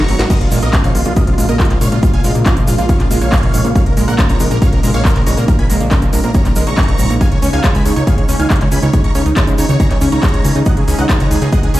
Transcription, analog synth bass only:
0.09 G#1
0.19 G#1
0.41 A#1
0.52 A#1
0.63 A#1
0.84 A#1
0.95 A#1
1.06 A#1
1.27 A#1
1.38 A#1
1.49 A#1
1.70 A#1
1.81 A#1
1.92 A#1
2.14 A#1
2.24 A#1
2.35 A#1
2.57 A#1
2.68 A#1
2.78 A#1
3.00 A#1
3.11 A#1
3.21 A#1
3.43 A#1
3.54 A#1
3.65 A#1
3.86 A#1
3.97 A#1
4.08 A#1
4.29 A#1
4.40 A#1
4.51 A#1
4.73 A#1
4.83 A#1
4.94 A#1
5.16 A#1
5.27 A#1
5.37 A#1
5.59 A#1
5.70 A#1
5.81 A#1
6.02 A#1
6.13 A#1
6.24 A#1
6.45 A#1
6.56 A#1
6.67 A#1
6.89 A#1
6.99 A#1
7.10 A#1
7.32 C#2
7.42 C#2
7.53 C#2
7.75 C#2
7.86 C#2
7.96 C#2
8.18 C#2
8.29 C#2
8.40 C#2
8.61 C#2
8.72 C#2
8.83 C#2
9.04 C#2
9.15 C#2
9.26 C#2
9.48 C#2
9.58 C#2
9.69 C#2
9.91 C#2
10.01 C#2
10.12 C#2
10.34 C#2
10.45 C#2
10.55 C#2
10.77 C#2
10.88 C#2
10.99 C#2
11.20 C#2
11.31 C#2
11.42 C#2
11.63 C#2
11.74 C#2

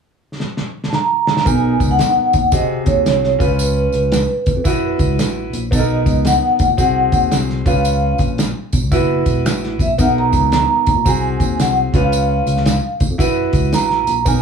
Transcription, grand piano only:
1.45 B3 D#4 A#4
2.52 C3 F#4 G#4
3.39 C#4 F4 B4
4.64 E4 F#4 B4
5.71 B3 D#4 A4
5.78 A#4
6.77 C4 F#4 G#4
7.65 C#4 F4 B4
8.91 E4 F#4 B4
9.98 B3 D#4 A#4
11.05 C4 F#4 G#4
11.94 C#4 F4 B4
13.18 E4 F#4 B4
14.25 B3 D#4 A#4

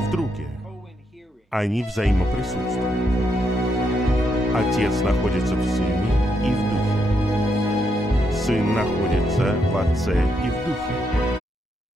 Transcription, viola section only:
2.05 B3 D#4
6.10 B3 D#4
8.12 F#4
10.14 B3 D#4
10.39 B3
10.89 B3
11.15 B3

